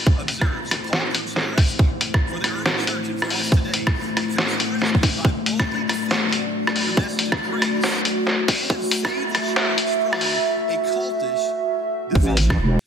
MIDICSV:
0, 0, Header, 1, 4, 480
1, 0, Start_track
1, 0, Tempo, 431655
1, 76, Time_signature, 4, 2, 24, 8
1, 14227, End_track
2, 0, Start_track
2, 0, Title_t, "Analog synth pad"
2, 0, Program_c, 0, 89
2, 0, Note_on_c, 0, 57, 78
2, 0, Note_on_c, 0, 64, 71
2, 0, Note_on_c, 0, 72, 86
2, 5790, Note_off_c, 0, 64, 0
2, 5791, Note_off_c, 0, 72, 0
2, 5834, Note_on_c, 0, 66, 73
2, 5835, Note_on_c, 0, 74, 91
2, 9637, Note_off_c, 0, 74, 0
2, 9671, Note_on_c, 0, 76, 88
2, 13470, Note_off_c, 0, 66, 0
2, 13471, Note_off_c, 0, 57, 0
2, 13475, Note_off_c, 0, 76, 0
2, 13510, Note_on_c, 0, 57, 80
2, 13511, Note_on_c, 0, 72, 91
2, 13512, Note_on_c, 0, 64, 74
2, 14227, Note_off_c, 0, 57, 0
2, 14227, Note_off_c, 0, 64, 0
2, 14227, Note_off_c, 0, 72, 0
2, 14227, End_track
3, 0, Start_track
3, 0, Title_t, "Wobble bass"
3, 0, Program_c, 1, 39
3, 13514, Note_on_c, 1, 33, 99
3, 13980, Note_off_c, 1, 33, 0
3, 13995, Note_on_c, 1, 28, 93
3, 14227, Note_off_c, 1, 28, 0
3, 14227, End_track
4, 0, Start_track
4, 0, Title_t, "Drums"
4, 73, Note_on_c, 9, 36, 117
4, 184, Note_off_c, 9, 36, 0
4, 314, Note_on_c, 9, 42, 75
4, 425, Note_off_c, 9, 42, 0
4, 461, Note_on_c, 9, 36, 107
4, 461, Note_on_c, 9, 37, 73
4, 572, Note_off_c, 9, 36, 0
4, 572, Note_off_c, 9, 37, 0
4, 793, Note_on_c, 9, 37, 50
4, 793, Note_on_c, 9, 42, 82
4, 904, Note_off_c, 9, 37, 0
4, 904, Note_off_c, 9, 42, 0
4, 1033, Note_on_c, 9, 38, 111
4, 1144, Note_off_c, 9, 38, 0
4, 1274, Note_on_c, 9, 42, 84
4, 1385, Note_off_c, 9, 42, 0
4, 1514, Note_on_c, 9, 38, 58
4, 1626, Note_off_c, 9, 38, 0
4, 1753, Note_on_c, 9, 36, 101
4, 1755, Note_on_c, 9, 46, 88
4, 1864, Note_off_c, 9, 36, 0
4, 1866, Note_off_c, 9, 46, 0
4, 1993, Note_on_c, 9, 36, 123
4, 2104, Note_off_c, 9, 36, 0
4, 2234, Note_on_c, 9, 42, 77
4, 2345, Note_off_c, 9, 42, 0
4, 2381, Note_on_c, 9, 36, 106
4, 2382, Note_on_c, 9, 37, 70
4, 2492, Note_off_c, 9, 36, 0
4, 2493, Note_off_c, 9, 37, 0
4, 2714, Note_on_c, 9, 37, 49
4, 2714, Note_on_c, 9, 42, 80
4, 2825, Note_off_c, 9, 37, 0
4, 2825, Note_off_c, 9, 42, 0
4, 2954, Note_on_c, 9, 38, 118
4, 3065, Note_off_c, 9, 38, 0
4, 3195, Note_on_c, 9, 42, 81
4, 3306, Note_off_c, 9, 42, 0
4, 3582, Note_on_c, 9, 37, 73
4, 3674, Note_on_c, 9, 46, 89
4, 3693, Note_off_c, 9, 37, 0
4, 3785, Note_off_c, 9, 46, 0
4, 3913, Note_on_c, 9, 36, 117
4, 4025, Note_off_c, 9, 36, 0
4, 4154, Note_on_c, 9, 42, 76
4, 4266, Note_off_c, 9, 42, 0
4, 4301, Note_on_c, 9, 36, 103
4, 4302, Note_on_c, 9, 37, 73
4, 4412, Note_off_c, 9, 36, 0
4, 4413, Note_off_c, 9, 37, 0
4, 4635, Note_on_c, 9, 37, 48
4, 4635, Note_on_c, 9, 42, 77
4, 4746, Note_off_c, 9, 37, 0
4, 4746, Note_off_c, 9, 42, 0
4, 4875, Note_on_c, 9, 38, 116
4, 4986, Note_off_c, 9, 38, 0
4, 5115, Note_on_c, 9, 42, 79
4, 5226, Note_off_c, 9, 42, 0
4, 5356, Note_on_c, 9, 38, 61
4, 5467, Note_off_c, 9, 38, 0
4, 5501, Note_on_c, 9, 36, 58
4, 5594, Note_off_c, 9, 36, 0
4, 5594, Note_on_c, 9, 36, 102
4, 5596, Note_on_c, 9, 46, 84
4, 5705, Note_off_c, 9, 36, 0
4, 5707, Note_off_c, 9, 46, 0
4, 5834, Note_on_c, 9, 36, 121
4, 5945, Note_off_c, 9, 36, 0
4, 6075, Note_on_c, 9, 42, 75
4, 6186, Note_off_c, 9, 42, 0
4, 6222, Note_on_c, 9, 36, 104
4, 6222, Note_on_c, 9, 37, 74
4, 6333, Note_off_c, 9, 36, 0
4, 6333, Note_off_c, 9, 37, 0
4, 6554, Note_on_c, 9, 37, 53
4, 6554, Note_on_c, 9, 42, 77
4, 6665, Note_off_c, 9, 37, 0
4, 6665, Note_off_c, 9, 42, 0
4, 6794, Note_on_c, 9, 38, 116
4, 6905, Note_off_c, 9, 38, 0
4, 7033, Note_on_c, 9, 42, 77
4, 7144, Note_off_c, 9, 42, 0
4, 7421, Note_on_c, 9, 37, 77
4, 7514, Note_on_c, 9, 46, 86
4, 7532, Note_off_c, 9, 37, 0
4, 7625, Note_off_c, 9, 46, 0
4, 7753, Note_on_c, 9, 36, 118
4, 7864, Note_off_c, 9, 36, 0
4, 7993, Note_on_c, 9, 42, 74
4, 8105, Note_off_c, 9, 42, 0
4, 8141, Note_on_c, 9, 36, 103
4, 8141, Note_on_c, 9, 37, 78
4, 8252, Note_off_c, 9, 36, 0
4, 8252, Note_off_c, 9, 37, 0
4, 8473, Note_on_c, 9, 37, 53
4, 8473, Note_on_c, 9, 42, 77
4, 8584, Note_off_c, 9, 37, 0
4, 8584, Note_off_c, 9, 42, 0
4, 8713, Note_on_c, 9, 38, 106
4, 8824, Note_off_c, 9, 38, 0
4, 8953, Note_on_c, 9, 42, 75
4, 9065, Note_off_c, 9, 42, 0
4, 9193, Note_on_c, 9, 38, 58
4, 9304, Note_off_c, 9, 38, 0
4, 9433, Note_on_c, 9, 36, 101
4, 9433, Note_on_c, 9, 46, 93
4, 9544, Note_off_c, 9, 36, 0
4, 9545, Note_off_c, 9, 46, 0
4, 9673, Note_on_c, 9, 36, 116
4, 9785, Note_off_c, 9, 36, 0
4, 9913, Note_on_c, 9, 42, 77
4, 10024, Note_off_c, 9, 42, 0
4, 10061, Note_on_c, 9, 36, 100
4, 10061, Note_on_c, 9, 37, 83
4, 10172, Note_off_c, 9, 36, 0
4, 10172, Note_off_c, 9, 37, 0
4, 10394, Note_on_c, 9, 37, 57
4, 10394, Note_on_c, 9, 42, 79
4, 10505, Note_off_c, 9, 37, 0
4, 10505, Note_off_c, 9, 42, 0
4, 10634, Note_on_c, 9, 38, 110
4, 10745, Note_off_c, 9, 38, 0
4, 10873, Note_on_c, 9, 42, 80
4, 10985, Note_off_c, 9, 42, 0
4, 11261, Note_on_c, 9, 37, 83
4, 11354, Note_on_c, 9, 46, 91
4, 11373, Note_off_c, 9, 37, 0
4, 11465, Note_off_c, 9, 46, 0
4, 13514, Note_on_c, 9, 36, 120
4, 13625, Note_off_c, 9, 36, 0
4, 13755, Note_on_c, 9, 42, 85
4, 13866, Note_off_c, 9, 42, 0
4, 13902, Note_on_c, 9, 36, 107
4, 13903, Note_on_c, 9, 37, 74
4, 14013, Note_off_c, 9, 36, 0
4, 14014, Note_off_c, 9, 37, 0
4, 14227, End_track
0, 0, End_of_file